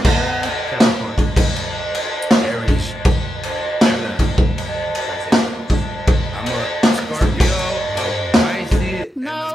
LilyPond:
\new DrumStaff \with { instrumentName = "Drums" } \drummode { \time 4/4 \tempo 4 = 159 <cymc bd>4 cymc4 <cymc sn>4 <cymc bd>8 <cymc bd>8 | cymc4 cymc4 <cymc sn>4 <cymc bd>4 | <cymc bd>4 cymc4 <cymc sn>4 <cymc bd>8 bd8 | cymc4 cymc4 <cymc sn>4 <cymc bd>4 |
<cymc bd>4 cymc4 <cymc sn>4 <cymc bd>8 <cymc bd>8 | cymc4 cymc4 <cymc sn>4 <cymc bd>4 | }